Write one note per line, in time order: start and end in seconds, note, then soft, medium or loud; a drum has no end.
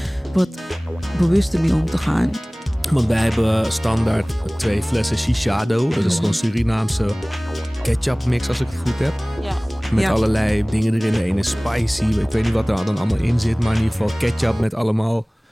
0.00 0.36 C#2 loud
0.00 2.63 E3 medium
0.00 2.63 B3 medium
0.00 13.06 C#4 medium
0.00 2.63 C#5 medium
0.05 kick loud
0.05 closed hi-hat medium
0.05 shekere soft
0.25 snare medium
0.38 closed hi-hat soft
0.38 shekere loud
0.57 0.72 G#3 medium
0.57 0.72 B3 medium
0.57 0.72 D#4 medium
0.57 0.73 D#4 loud
0.57 0.72 E4 medium
0.57 0.72 G#4 medium
0.57 closed hi-hat medium
0.57 shekere medium
0.70 1.01 E2 loud
0.70 clap loud
0.70 closed hi-hat medium
0.70 shekere soft
1.03 1.52 C#2 medium
1.03 1.23 G#3 medium
1.03 1.23 B3 medium
1.03 1.23 D#4 medium
1.03 1.24 D#4 medium
1.03 1.23 E4 medium
1.03 1.23 G#4 medium
1.03 closed hi-hat soft
1.03 shekere medium
1.23 closed hi-hat medium
1.23 shekere medium
1.36 kick loud
1.36 closed hi-hat medium
1.36 shekere soft
1.42 closed hi-hat medium
1.47 closed hi-hat soft
1.55 1.99 C#2 loud
1.55 1.64 D#4 medium
1.55 closed hi-hat soft
1.58 closed hi-hat soft
1.64 closed hi-hat soft
1.64 shekere loud
1.68 1.81 D#4 medium
1.68 kick loud
1.68 closed hi-hat soft
1.88 2.02 G#3 medium
1.88 2.02 B3 medium
1.88 2.02 D#4 medium
1.88 2.02 E4 medium
1.88 2.02 G#4 loud
1.88 closed hi-hat medium
1.88 shekere medium
2.01 2.31 C#2 loud
2.01 clap loud
2.01 closed hi-hat medium
2.01 shekere soft
2.34 2.50 G#3 loud
2.34 2.50 B3 medium
2.34 2.50 D#4 medium
2.34 2.50 E4 medium
2.34 2.50 G#4 loud
2.34 closed hi-hat medium
2.34 shekere loud
2.44 closed hi-hat medium
2.53 2.65 A#3 medium
2.53 2.65 B3 medium
2.53 2.65 D#4 medium
2.53 2.65 E4 medium
2.53 2.65 A#4 medium
2.53 closed hi-hat medium
2.53 shekere medium
2.62 closed hi-hat soft
2.66 3.15 D#2 medium
2.66 7.84 A#3 medium
2.66 7.84 F#4 medium
2.66 5.25 C#5 medium
2.66 kick loud
2.66 closed hi-hat medium
2.66 shekere soft
2.73 closed hi-hat soft
2.86 snare medium
2.99 closed hi-hat soft
2.99 shekere loud
3.18 3.47 D#2 loud
3.18 3.33 A#3 loud
3.18 3.33 C#4 medium
3.18 3.33 D#4 medium
3.18 3.33 F#4 medium
3.18 3.33 A#4 loud
3.18 closed hi-hat medium
3.18 shekere medium
3.32 clap loud
3.32 closed hi-hat medium
3.32 shekere soft
3.51 3.62 F#2 loud
3.64 4.13 D#2 loud
3.64 3.94 A#3 loud
3.64 3.94 C#4 loud
3.64 3.94 D#4 medium
3.64 3.94 F#4 medium
3.64 3.94 A#4 loud
3.64 3.94 A#4 medium
3.64 snare medium
3.64 shekere loud
3.83 closed hi-hat medium
3.83 shekere medium
3.97 4.17 A#3 medium
3.97 4.17 C#4 medium
3.97 4.17 D#4 medium
3.97 4.17 F#4 medium
3.97 4.17 G#4 medium
3.97 4.17 A#4 medium
3.97 closed hi-hat medium
3.97 shekere soft
4.16 4.60 D#2 loud
4.29 4.42 G#4 medium
4.29 kick loud
4.29 snare soft
4.29 closed hi-hat soft
4.29 shekere medium
4.49 4.57 G#4 medium
4.49 closed hi-hat medium
4.49 shekere medium
4.62 5.58 D#2 loud
4.62 clap loud
4.62 closed hi-hat medium
4.62 shekere soft
4.82 5.27 A#4 loud
4.94 closed hi-hat soft
4.94 shekere medium
5.04 closed hi-hat medium
5.14 closed hi-hat medium
5.14 shekere medium
5.20 closed hi-hat soft
5.27 7.85 D#5 loud
5.27 kick loud
5.27 closed hi-hat medium
5.27 shekere soft
5.46 5.62 G#4 medium
5.46 snare medium
5.59 closed hi-hat soft
5.59 shekere loud
5.79 5.94 A#3 medium
5.79 5.94 C#4 medium
5.79 5.93 D#4 medium
5.79 5.93 F#4 medium
5.79 5.94 A#4 medium
5.79 closed hi-hat medium
5.79 shekere medium
5.92 6.23 F#2 loud
5.92 6.05 A#4 medium
5.92 clap loud
5.92 shekere soft
6.02 closed hi-hat medium
6.12 6.20 A#4 medium
6.24 6.45 A#3 medium
6.24 6.45 C#4 medium
6.24 6.45 D#4 medium
6.24 6.45 F#4 medium
6.24 6.45 A#4 medium
6.24 snare medium
6.24 shekere loud
6.43 closed hi-hat medium
6.43 shekere medium
6.57 kick loud
6.57 closed hi-hat medium
6.57 shekere soft
6.76 6.85 G#4 medium
6.90 7.21 F#2 loud
6.90 7.02 G#4 medium
6.90 kick loud
6.90 closed hi-hat soft
6.90 shekere medium
7.09 7.24 A#3 medium
7.09 7.24 C#4 medium
7.09 7.24 D#4 medium
7.09 7.24 F#4 medium
7.09 7.24 A#4 loud
7.09 closed hi-hat medium
7.09 shekere soft
7.23 7.86 D#2 loud
7.23 7.75 D#4 loud
7.23 closed hi-hat medium
7.23 shekere soft
7.32 clap loud
7.55 7.72 A#3 medium
7.55 7.72 C#4 medium
7.55 7.72 D#4 medium
7.55 7.72 F#4 medium
7.55 7.72 A#4 loud
7.55 closed hi-hat soft
7.55 shekere loud
7.65 closed hi-hat medium
7.75 7.87 C#4 medium
7.75 7.87 D#4 medium
7.75 7.87 F#4 medium
7.75 7.87 C#5 medium
7.75 closed hi-hat medium
7.75 shekere medium
7.88 8.37 C#2 loud
7.88 13.06 B3 medium
7.88 13.06 E4 medium
7.88 14.64 C#5 medium
7.88 kick loud
7.88 closed hi-hat medium
7.88 shekere soft
8.07 snare medium
8.21 closed hi-hat soft
8.21 shekere medium
8.39 8.69 C#2 loud
8.39 8.54 G#3 medium
8.39 8.54 B3 medium
8.39 8.54 D#4 medium
8.39 8.54 E4 medium
8.39 8.54 G#4 loud
8.39 closed hi-hat medium
8.39 shekere medium
8.52 clap loud
8.52 closed hi-hat medium
8.52 shekere soft
8.72 8.84 E2 loud
8.86 9.35 C#2 loud
8.86 9.15 G#3 loud
8.86 9.15 B3 loud
8.86 9.15 D#4 medium
8.86 9.15 E4 medium
8.86 9.15 G#4 loud
8.86 9.16 A#4 medium
8.86 shekere medium
9.05 closed hi-hat soft
9.05 shekere medium
9.18 9.39 G#3 medium
9.18 9.39 B3 medium
9.18 9.39 D#4 medium
9.18 9.39 E4 medium
9.18 9.39 G#4 medium
9.18 closed hi-hat medium
9.18 shekere soft
9.38 9.82 C#2 loud
9.51 9.64 G#4 medium
9.51 kick loud
9.51 snare soft
9.51 closed hi-hat soft
9.51 shekere medium
9.70 9.79 G#4 medium
9.70 closed hi-hat medium
9.70 shekere medium
9.84 10.79 C#2 loud
9.84 clap loud
9.84 closed hi-hat soft
9.84 shekere soft
10.16 closed hi-hat soft
10.16 shekere loud
10.26 closed hi-hat medium
10.36 closed hi-hat medium
10.36 shekere medium
10.49 kick loud
10.49 closed hi-hat medium
10.49 shekere soft
10.68 snare medium
10.82 closed hi-hat soft
10.82 shekere loud
11.01 11.15 G#3 medium
11.01 11.15 B3 medium
11.01 11.16 D#4 loud
11.01 11.15 D#4 medium
11.01 11.15 E4 medium
11.01 11.15 G#4 medium
11.01 closed hi-hat medium
11.01 shekere medium
11.14 11.44 E2 loud
11.14 clap loud
11.14 closed hi-hat medium
11.14 shekere soft
11.46 11.96 C#2 loud
11.46 11.67 G#3 medium
11.46 11.67 B3 medium
11.46 11.67 D#4 medium
11.46 11.67 E4 medium
11.46 11.67 G#4 medium
11.46 snare medium
11.46 closed hi-hat soft
11.46 shekere medium
11.52 snare soft
11.57 snare soft
11.61 snare soft
11.66 snare soft
11.66 closed hi-hat soft
11.66 shekere medium
11.68 snare soft
11.68 closed hi-hat soft
11.70 closed hi-hat soft
11.72 snare soft
11.72 closed hi-hat soft
11.74 closed hi-hat soft
11.76 snare soft
11.76 closed hi-hat soft
11.78 kick loud
11.78 closed hi-hat soft
11.78 shekere soft
11.80 closed hi-hat medium
11.98 12.42 C#2 loud
11.98 12.07 D#4 medium
12.12 12.24 D#4 medium
12.12 kick loud
12.12 closed hi-hat soft
12.12 shekere medium
12.31 12.46 G#3 medium
12.31 12.46 B3 medium
12.31 12.46 D#4 medium
12.31 12.46 E4 medium
12.31 12.46 G#4 loud
12.31 closed hi-hat medium
12.31 shekere medium
12.45 12.75 C#2 loud
12.45 clap loud
12.45 closed hi-hat medium
12.45 shekere soft
12.77 12.94 G#3 loud
12.77 12.93 B3 medium
12.77 12.94 D#4 medium
12.77 12.94 E4 medium
12.77 12.94 G#4 loud
12.77 closed hi-hat soft
12.77 shekere medium
12.87 closed hi-hat medium
12.96 13.08 A#3 medium
12.96 13.08 B3 medium
12.96 13.08 D#4 medium
12.96 13.08 E4 medium
12.96 13.08 A#4 loud
12.96 closed hi-hat medium
12.96 shekere medium
13.09 13.59 D#2 loud
13.09 14.64 A#3 medium
13.09 14.64 D#4 medium
13.09 14.64 F#4 medium
13.09 kick loud
13.09 closed hi-hat medium
13.09 shekere soft
13.29 snare medium
13.43 closed hi-hat soft
13.43 shekere medium
13.62 13.91 D#2 loud
13.62 13.76 A#3 loud
13.62 13.76 C#4 medium
13.62 13.76 D#4 medium
13.62 13.76 F#4 medium
13.62 13.76 A#4 loud
13.62 closed hi-hat medium
13.62 shekere medium
13.75 clap loud
13.75 closed hi-hat medium
13.75 shekere soft
13.94 14.06 F#2 loud
14.08 14.56 D#2 loud
14.08 14.37 A#3 loud
14.08 14.37 C#4 loud
14.08 14.37 D#4 medium
14.08 14.37 F#4 loud
14.08 14.38 A#4 medium
14.08 14.37 A#4 loud
14.08 shekere medium
14.27 closed hi-hat medium
14.27 shekere medium
14.40 14.61 A#3 medium
14.40 14.60 C#4 medium
14.40 14.61 D#4 medium
14.40 14.61 F#4 medium
14.40 14.61 G#4 medium
14.40 14.61 A#4 medium
14.40 closed hi-hat medium
14.40 shekere soft
14.60 14.64 D#2 loud